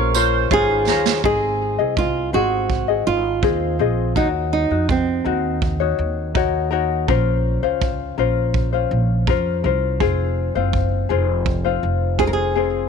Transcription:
0.00 0.47 A#1 medium
0.00 1.31 C#4 medium
0.00 0.15 F4 medium
0.00 0.15 A#4 medium
0.00 0.48 A#4 medium
0.00 0.16 C5 medium
0.00 0.14 C#5 medium
0.15 0.51 F4 medium
0.15 0.51 A#4 medium
0.15 1.82 C5 medium
0.15 0.52 C5 medium
0.15 0.50 C#5 medium
0.15 tambourine medium
0.51 0.85 G#1 medium
0.51 1.32 F4 medium
0.51 0.88 F4 medium
0.51 1.21 G#4 loud
0.51 0.88 A#4 medium
0.51 0.89 C5 medium
0.51 0.87 C#5 medium
0.51 kick loud
0.87 1.21 D#2 medium
0.87 1.24 F4 medium
0.87 1.25 A#4 medium
0.87 1.23 C5 medium
0.87 1.24 C#5 medium
0.87 1.31 A#5 medium
0.87 snare medium
1.06 snare loud
1.24 1.75 G#1 medium
1.24 1.79 C4 medium
1.24 1.78 G#4 medium
1.24 1.94 G#4 medium
1.24 1.79 C5 medium
1.24 1.77 D#5 medium
1.24 kick loud
1.78 2.30 C2 medium
1.78 2.33 C4 soft
1.78 2.33 G#4 soft
1.78 2.33 D#5 soft
1.97 2.32 F4 medium
1.97 kick loud
2.33 3.02 G#1 medium
2.33 2.88 C4 medium
2.33 3.06 F#4 medium
2.33 2.88 G#4 medium
2.33 2.88 C5 soft
2.33 2.87 D#5 medium
2.70 kick medium
2.88 3.42 C4 soft
2.88 3.42 G#4 soft
2.88 3.42 D#5 soft
3.07 3.40 G#1 medium
3.07 4.19 F4 medium
3.42 3.77 D#2 medium
3.42 3.78 C4 medium
3.42 3.79 G#4 medium
3.42 3.78 C5 medium
3.42 3.80 D#5 medium
3.42 kick loud
3.79 4.13 A#1 medium
3.79 4.16 C4 medium
3.79 4.16 G#4 medium
3.79 4.15 C5 soft
3.79 4.16 D#5 medium
4.15 4.67 D#2 medium
4.15 4.71 D#4 medium
4.15 4.27 D#4 medium
4.15 4.70 F#4 medium
4.15 4.71 A#4 medium
4.15 4.71 C#5 medium
4.15 kick medium
4.53 4.90 D#4 medium
4.71 5.21 F2 medium
4.71 5.24 D#4 soft
4.71 5.25 F#4 soft
4.89 5.59 C4 medium
4.89 kick loud
5.24 5.95 D#2 medium
5.24 5.80 D#4 medium
5.24 5.80 F#4 medium
5.24 5.80 A#4 soft
5.62 kick loud
5.80 6.34 D#4 medium
5.80 6.35 F#4 soft
5.80 6.35 C#5 medium
5.99 7.04 D#2 medium
6.35 6.70 D#4 medium
6.35 6.71 F#4 medium
6.35 6.69 A#4 medium
6.35 6.72 C#5 medium
6.35 kick loud
6.71 7.08 D#4 medium
6.71 7.08 F#4 medium
6.71 7.07 A#4 medium
6.71 7.09 C#5 medium
7.08 7.59 A#1 loud
7.08 7.63 C#4 medium
7.08 7.63 F4 medium
7.08 7.63 A#4 medium
7.08 7.62 C5 medium
7.08 kick loud
7.63 8.14 C#2 medium
7.63 8.17 C#4 soft
7.63 8.18 F4 medium
7.63 8.18 C5 medium
7.81 kick loud
8.18 8.87 A#1 medium
8.18 8.73 C#4 medium
8.18 8.73 F4 medium
8.18 8.72 A#4 medium
8.18 8.71 C5 medium
8.54 kick medium
8.73 9.27 C#4 soft
8.73 9.28 F4 soft
8.73 9.27 C5 medium
8.91 9.25 A#1 medium
9.27 9.61 F2 medium
9.27 9.63 C#4 medium
9.27 9.64 F4 medium
9.27 9.63 A#4 medium
9.27 9.64 C5 medium
9.27 kick medium
9.64 9.97 C2 medium
9.64 10.00 C#4 medium
9.64 10.00 F4 medium
9.64 10.00 A#4 medium
9.64 10.00 C5 medium
10.00 10.51 F1 medium
10.00 10.55 C4 medium
10.00 10.55 F4 medium
10.00 10.55 G#4 medium
10.00 10.54 C5 medium
10.00 kick medium
10.55 11.06 F#1 medium
10.55 11.09 C4 soft
10.55 11.09 F4 medium
10.55 11.10 C5 medium
10.73 kick medium
11.09 11.79 F1 medium
11.09 11.65 C4 medium
11.09 11.64 F4 medium
11.09 11.64 G#4 medium
11.09 11.63 C5 medium
11.46 kick loud
11.64 12.18 C4 soft
11.64 12.19 F4 medium
11.64 12.19 C5 medium
11.83 12.88 F1 medium
12.18 12.55 C4 medium
12.18 12.55 F4 medium
12.18 12.54 G#4 medium
12.18 12.26 G#4 medium
12.18 12.56 C5 medium
12.18 kick loud
12.27 12.33 A#4 medium
12.33 12.88 G#4 medium
12.55 12.88 C4 medium
12.55 12.88 F4 medium
12.55 12.88 G#4 soft
12.55 12.88 C5 medium

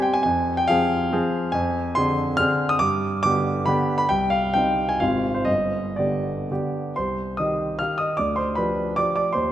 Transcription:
0.00 0.22 G3 medium
0.00 0.22 C4 medium
0.00 0.22 G4 medium
0.00 0.14 G5 medium
0.13 0.21 G#5 loud
0.23 0.68 F2 medium
0.23 0.57 G#5 loud
0.57 0.69 G5 loud
0.68 1.08 F3 medium
0.68 1.09 C4 medium
0.68 1.09 G#4 medium
0.68 1.52 F5 loud
1.13 1.49 F3 medium
1.13 1.49 C4 medium
1.13 1.50 G#4 medium
1.52 1.95 F2 medium
1.52 1.95 G#5 loud
1.95 2.35 D3 medium
1.95 2.35 C4 medium
1.95 2.35 G#4 medium
1.95 2.38 C6 loud
2.37 2.76 D3 medium
2.37 2.76 C4 medium
2.37 2.76 G#4 medium
2.37 2.68 F6 loud
2.69 2.79 D#6 loud
2.79 3.22 G2 medium
2.79 3.21 D6 loud
3.23 3.64 D3 medium
3.23 3.64 B3 medium
3.23 3.64 G4 medium
3.23 3.67 D6 loud
3.66 4.05 D3 medium
3.66 4.06 B3 medium
3.66 4.05 G4 medium
3.66 3.96 B5 loud
3.98 4.09 B5 loud
4.09 4.53 C2 medium
4.09 4.31 G5 loud
4.30 4.53 F5 loud
4.54 4.97 C3 medium
4.54 4.97 C4 medium
4.54 4.98 D#4 medium
4.54 4.89 G5 loud
4.89 5.00 G#5 medium
5.00 5.46 G#1 medium
5.00 5.44 C3 soft
5.00 5.44 C4 soft
5.00 5.44 F4 soft
5.00 5.35 F5 medium
5.34 5.47 C5 medium
5.45 5.96 G1 medium
5.45 5.97 D#5 medium
5.96 6.46 D3 soft
5.96 6.46 B3 soft
5.96 6.46 G4 medium
5.96 6.49 D5 medium
6.51 6.93 D3 medium
6.51 6.93 B3 medium
6.51 6.93 G4 medium
6.96 7.38 C2 soft
6.96 7.36 C5 medium
6.96 7.38 C6 medium
7.37 7.76 D#3 soft
7.37 7.76 D#4 soft
7.37 7.77 G4 soft
7.37 7.77 D#5 medium
7.37 7.79 D#6 medium
7.79 8.14 D#3 soft
7.79 8.15 D#4 soft
7.79 8.15 G4 soft
7.79 7.97 F5 medium
7.79 7.98 F6 medium
7.98 8.17 D#5 medium
7.98 8.17 D#6 medium
8.17 8.56 D2 soft
8.17 8.36 D5 medium
8.17 8.36 D6 medium
8.36 8.56 C5 medium
8.36 8.56 C6 medium
8.55 8.93 F3 soft
8.55 8.93 D4 soft
8.55 8.93 G4 soft
8.55 8.94 B4 medium
8.55 8.96 B5 medium
8.96 9.31 F3 soft
8.96 9.31 D4 soft
8.96 9.31 G4 soft
8.96 9.15 D5 medium
8.96 9.14 D6 medium
9.16 9.33 D5 medium
9.16 9.34 D6 medium
9.33 9.51 D#2 medium
9.33 9.51 C5 medium
9.33 9.51 C6 medium

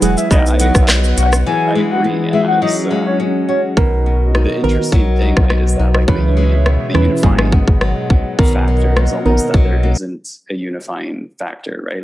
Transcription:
0.00 0.16 E1 loud
0.00 0.30 E3 medium
0.00 0.37 E3 medium
0.00 0.29 F#3 medium
0.00 0.37 G#3 medium
0.00 0.89 B3 medium
0.00 0.30 E4 medium
0.00 0.29 E4 medium
0.00 0.28 G#4 medium
0.00 0.29 G#4 medium
0.00 0.27 F#5 loud
0.00 0.15 F#5 medium
0.00 closed hi-hat medium
0.00 shaker medium
0.17 0.29 E5 medium
0.17 shaker medium
0.31 0.71 B1 loud
0.31 1.53 B2 medium
0.31 1.37 F#3 medium
0.31 1.45 B3 medium
0.31 1.38 D#4 medium
0.31 1.45 B4 medium
0.31 1.38 B4 loud
0.31 1.45 D#5 medium
0.31 0.44 D#5 medium
0.31 2.59 F#5 medium
0.31 kick medium
0.31 shaker medium
0.46 shaker medium
0.60 1.75 F#3 medium
0.60 0.73 F#5 medium
0.60 closed hi-hat medium
0.60 shaker soft
0.75 1.14 B1 medium
0.75 kick medium
0.75 cross-stick medium
0.75 shaker medium
0.88 1.53 B3 medium
0.88 cross-stick medium
0.88 clap medium
0.88 shaker medium
1.04 shaker medium
1.17 1.44 B1 medium
1.17 1.78 F#4 medium
1.17 1.30 F#5 medium
1.17 closed hi-hat medium
1.17 shaker soft
1.33 cross-stick medium
1.33 shaker medium
1.46 2.61 E3 medium
1.46 2.61 E4 medium
1.46 3.75 G#4 medium
1.46 1.70 G#5 loud
1.75 2.32 G#3 medium
1.91 2.02 F#5 medium
2.04 2.68 B3 medium
2.33 2.68 G#3 medium
2.33 2.46 E5 medium
2.48 2.59 F#5 medium
2.62 4.93 F#3 medium
2.62 3.76 F#3 medium
2.62 3.76 C#4 medium
2.62 2.74 D#5 medium
2.62 3.76 F#5 medium
2.91 3.83 G#3 medium
3.06 3.17 C#5 medium
3.20 3.83 C#4 medium
3.48 4.35 F#4 medium
3.48 3.61 C#5 medium
3.77 4.46 B1 loud
3.77 6.08 B2 medium
3.77 9.98 B2 medium
3.77 4.57 D#3 medium
3.77 4.57 B3 medium
3.77 6.06 F#4 medium
3.77 6.06 A#4 medium
3.77 4.57 A#4 loud
3.77 6.06 D#5 medium
3.77 kick loud
4.06 5.50 B3 medium
4.35 5.20 D#4 medium
4.35 cross-stick medium
4.63 4.78 A#1 medium
4.63 4.90 D#3 medium
4.63 4.90 B3 medium
4.63 4.90 A#4 medium
4.63 6.14 A#4 medium
4.92 5.33 B1 loud
4.92 6.14 F#3 medium
4.92 kick medium
5.22 5.78 D#4 medium
5.37 5.75 B1 medium
5.37 kick loud
5.37 cross-stick medium
5.50 6.65 B3 medium
5.50 cross-stick medium
5.79 6.05 B1 medium
5.79 6.14 D#4 medium
5.94 cross-stick medium
6.08 6.77 C#2 loud
6.08 7.29 C#3 medium
6.08 6.88 E3 medium
6.08 6.88 C#4 medium
6.08 8.36 G#4 medium
6.08 6.88 B4 loud
6.08 7.22 C#5 medium
6.08 7.22 E5 medium
6.08 kick loud
6.37 7.29 G#3 medium
6.66 7.52 B3 medium
6.66 cross-stick medium
6.94 7.08 E2 loud
6.94 7.21 E3 medium
6.94 7.21 C#4 medium
6.94 7.29 E4 medium
6.94 7.21 B4 medium
6.94 cross-stick medium
7.23 7.63 G#1 medium
7.23 8.39 G#2 medium
7.23 8.30 F#3 medium
7.23 8.30 B3 medium
7.23 8.30 G#4 loud
7.23 9.98 D#5 medium
7.23 9.98 F#5 medium
7.23 kick medium
7.39 cross-stick loud
7.52 8.10 B3 medium
7.52 kick medium
7.68 7.94 G#1 medium
7.68 kick medium
7.81 8.67 F#3 medium
7.81 cross-stick medium
8.10 8.24 A#1 medium
8.10 8.96 B3 medium
8.10 kick medium
8.39 9.08 B1 loud
8.39 9.98 B2 medium
8.39 9.19 D#3 loud
8.39 9.19 B3 medium
8.39 9.98 A#4 medium
8.39 9.19 A#4 loud
8.39 kick loud
8.68 9.53 F#3 medium
8.97 9.82 A#3 medium
8.97 cross-stick medium
9.25 9.39 A#1 medium
9.25 9.52 D#3 medium
9.25 9.52 B3 medium
9.25 9.98 D#4 medium
9.25 9.52 A#4 medium
9.54 9.94 B1 loud
9.54 9.98 F#3 medium
9.54 kick medium
9.83 9.98 A#3 medium

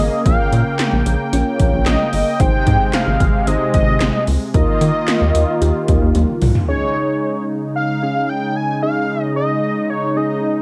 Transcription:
0.00 2.36 C#3 medium
0.00 2.36 A#3 medium
0.00 0.24 G#4 medium
0.00 0.22 D#5 medium
0.26 0.36 A#1 loud
0.26 0.94 C#4 medium
0.26 0.94 F4 medium
0.26 0.94 A#4 medium
0.26 0.75 F5 medium
0.26 4.50 G5 medium
0.26 kick loud
0.26 closed hi-hat medium
0.52 0.62 A#2 loud
0.52 closed hi-hat medium
0.79 snare loud
0.79 clap medium
0.79 closed hi-hat medium
0.93 1.03 A#1 loud
1.06 1.16 A#1 loud
1.06 closed hi-hat medium
1.33 1.43 A#1 loud
1.33 2.01 C#4 medium
1.33 2.01 F4 medium
1.33 2.01 C#5 loud
1.33 closed hi-hat medium
1.60 1.70 A#1 loud
1.60 kick medium
1.60 closed hi-hat medium
1.73 1.83 A#1 loud
1.86 1.96 A#1 loud
1.86 2.11 D#5 loud
1.86 snare loud
1.86 clap medium
1.86 closed hi-hat medium
2.13 2.23 G1 medium
2.13 2.42 D#5 loud
2.13 open hi-hat medium
2.40 2.50 G#1 loud
2.40 4.52 C3 medium
2.40 4.52 G#3 medium
2.40 3.08 D#4 medium
2.40 3.08 G#4 medium
2.40 3.08 C5 medium
2.40 2.95 G5 loud
2.40 kick loud
2.40 closed hi-hat medium
2.67 2.77 G#2 loud
2.67 kick loud
2.67 closed hi-hat medium
2.93 3.49 F5 loud
2.93 snare loud
2.93 clap loud
2.93 closed hi-hat medium
3.07 3.17 G#1 loud
3.20 3.30 G#1 loud
3.20 kick loud
3.20 closed hi-hat medium
3.47 3.57 G#1 loud
3.47 4.15 D#4 medium
3.47 4.15 G#4 medium
3.47 4.15 C5 medium
3.47 3.73 D#5 medium
3.47 closed hi-hat medium
3.74 3.84 G#1 loud
3.74 4.24 D#5 medium
3.74 kick medium
3.74 closed hi-hat medium
3.87 3.97 G#1 loud
4.00 4.11 G#1 loud
4.00 snare loud
4.00 clap medium
4.00 closed hi-hat medium
4.27 4.37 C#2 medium
4.27 open hi-hat medium
4.54 4.64 D#2 loud
4.54 6.66 D#3 medium
4.54 6.66 A#3 medium
4.54 5.23 D#4 medium
4.54 5.22 F4 medium
4.54 6.66 F4 medium
4.54 5.23 A#4 medium
4.54 6.11 D#5 loud
4.54 kick loud
4.54 closed hi-hat medium
4.81 4.91 D#3 loud
4.81 closed hi-hat medium
5.08 snare loud
5.08 clap loud
5.08 closed hi-hat medium
5.21 5.31 D#2 loud
5.35 5.45 D#2 loud
5.35 closed hi-hat medium
5.61 5.71 D#2 loud
5.61 6.30 D#4 medium
5.61 6.30 F4 medium
5.61 6.30 G4 loud
5.61 closed hi-hat medium
5.88 5.98 D#2 loud
5.88 kick medium
5.88 closed hi-hat medium
6.02 6.12 D#2 loud
6.15 6.25 D#2 loud
6.15 closed hi-hat medium
6.15 high tom medium
6.42 6.52 C2 loud
6.42 mid tom loud
6.42 open hi-hat medium
6.55 floor tom medium
6.68 10.62 C#3 medium
6.68 10.62 G#3 medium
6.68 7.37 C#4 medium
6.68 7.37 D#4 medium
6.68 10.62 D#4 medium
6.68 7.37 G#4 medium
6.68 7.45 C#5 loud
7.76 8.31 F5 loud
8.02 8.54 C#4 medium
8.02 8.54 D#4 medium
8.02 8.54 G#4 medium
8.29 8.57 G5 loud
8.56 8.82 G#5 loud
8.83 9.51 C#4 medium
8.83 9.51 D#4 medium
8.83 9.51 G#4 medium
8.83 9.32 F5 loud
9.36 9.91 D#5 loud
9.90 10.18 C#5 medium
10.17 10.62 C#4 medium
10.17 10.62 D#4 medium
10.17 10.62 G#4 medium
10.17 10.62 D#5 medium

